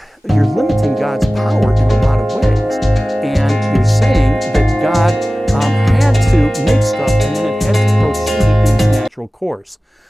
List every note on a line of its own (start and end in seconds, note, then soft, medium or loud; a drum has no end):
0.29 0.41 G#1 medium
0.29 2.42 G#2 medium
0.29 1.37 F4 medium
0.29 shaker soft
0.43 shaker soft
0.56 1.36 C4 soft
0.69 0.81 G#1 medium
0.69 shaker soft
0.83 1.36 G#3 medium
0.83 shaker soft
0.96 shaker soft
1.22 1.64 G#2 medium
1.22 shaker medium
1.36 1.89 G#3 medium
1.36 1.89 C4 soft
1.36 1.90 F4 medium
1.36 shaker soft
1.50 shaker soft
1.62 1.99 G#1 medium
1.76 shaker medium
1.89 2.95 G#3 medium
1.89 2.69 C4 medium
1.89 2.43 F4 medium
1.89 shaker soft
2.02 2.14 G#1 medium
2.02 shaker soft
2.30 shaker medium
2.42 2.54 G#1 medium
2.42 4.53 G#2 medium
2.42 3.49 F4 medium
2.42 shaker soft
2.56 shaker soft
2.70 3.49 C4 medium
2.82 2.93 G#1 medium
2.82 shaker medium
2.96 3.48 G#3 medium
2.96 shaker soft
3.09 shaker soft
3.35 3.77 G#2 medium
3.35 shaker medium
3.48 4.01 G#3 soft
3.48 4.02 C4 medium
3.48 4.03 F4 medium
3.48 shaker soft
3.62 shaker soft
3.75 4.12 G#1 medium
3.89 shaker medium
4.02 5.08 G#3 medium
4.02 4.80 C4 medium
4.02 4.54 F4 medium
4.02 shaker soft
4.15 4.26 G#1 medium
4.15 shaker soft
4.42 shaker medium
4.54 4.66 G#1 medium
4.54 6.66 G#2 medium
4.54 5.61 F4 medium
4.54 shaker soft
4.68 shaker soft
4.81 5.61 C4 medium
4.94 5.06 G#1 medium
4.94 shaker medium
5.08 5.59 A#3 medium
5.08 shaker soft
5.22 shaker soft
5.48 5.89 G#2 medium
5.48 shaker medium
5.60 6.13 A#3 medium
5.60 6.15 C4 medium
5.60 6.15 F4 medium
5.60 shaker soft
5.87 6.24 G#1 medium
6.01 shaker medium
6.14 6.73 A#3 medium
6.14 6.93 C4 medium
6.14 6.67 F4 medium
6.14 shaker soft
6.27 6.38 G#1 medium
6.27 shaker soft
6.55 shaker medium
6.67 6.78 G#1 medium
6.67 8.78 G#2 medium
6.67 7.74 F4 medium
6.67 shaker soft
6.81 shaker soft
6.93 7.74 C4 medium
7.07 7.18 G#1 medium
7.07 shaker medium
7.20 7.73 G#3 medium
7.20 shaker soft
7.35 shaker soft
7.61 7.97 G#2 medium
7.61 shaker medium
7.74 8.26 G#3 medium
7.74 8.27 C4 medium
7.74 8.27 F4 medium
7.74 shaker soft
7.88 shaker soft
8.00 8.37 D#2 medium
8.14 shaker medium
8.26 9.08 G#3 medium
8.26 9.05 C4 medium
8.26 8.79 F4 medium
8.26 shaker soft
8.40 8.77 G#1 medium
8.40 shaker soft
8.66 shaker medium
8.79 8.91 G#1 medium
8.79 9.08 G#2 medium
8.79 9.08 F4 medium
8.79 shaker soft
8.93 shaker soft